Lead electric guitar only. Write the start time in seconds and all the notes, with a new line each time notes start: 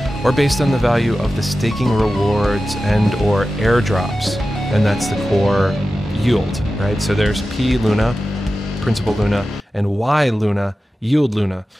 0.09 G#5
1.71 C#6
1.87 B5
2.01 C#6
2.16 B5
2.32 G#5
2.46 G#5
3.96 G#5
4.11 F#5
4.25 C#5
4.40 G#5
4.56 F#5
4.71 C#5
4.86 G#5
5.01 F#5
5.15 C#5
5.45 D5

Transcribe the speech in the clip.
or based on the value of the staking rewards and or airdrops, and that's the core yield, right? So there's P Luna, principal Luna, and Y Luna, yield Luna.